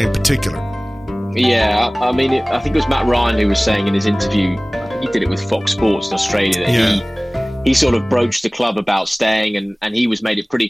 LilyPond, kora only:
<<
  \new Staff \with { instrumentName = "Kora" } { \time 12/8 \key g \dorian \tempo 4. = 115 << { a'8 e''8 c''4 c''4. r8 d''8 e''4 e''8~ | e''8 r1 r4. | r8 e''8 c''4 c''4. r8 d''8 e''4 e''8~ | e''8 d''8 bes'4 bes'4. r8 g'8 a'4 a'8 | } \\ { r1. | e''16 d''16 e''16 d''16 c''16 d''16 e''16 d''16 c''16 bes'16 a'16 bes'16 c''16 a'16 g'16 a'16 bes'16 a'16 f'16 g'16 a'16 g'16 f'16 e'16~ | e'16 r1 r4. r16 | r1. | } >> }
  \new Staff \with { instrumentName = "Kora" } { \clef bass \time 12/8 \key g \dorian g,4 r8 bes4 r8 g,4 r8 g4 r8 | f4 r8 a'4 r8 c4 r8 c'4 r8 | g,4 r8 bes4 r8 g,4 r8 g4 r8 | f4 r8 a'4 r8 c4 r8 c'4 r8 | }
>>